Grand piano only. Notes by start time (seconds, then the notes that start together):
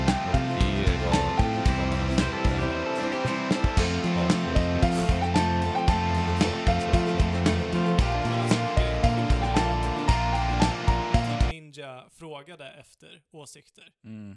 0.07 G5
0.33 F5
1.12 A5
1.37 G5
4.55 D#5
4.82 F5
5.21 G5
5.34 A5
5.75 G5
5.88 A5
6.68 F5
6.93 F5
8.77 D#5
9.03 F5
9.41 G5
9.54 A5
10.08 A#5
10.33 G5
10.60 A5
10.87 A#5
11.14 F5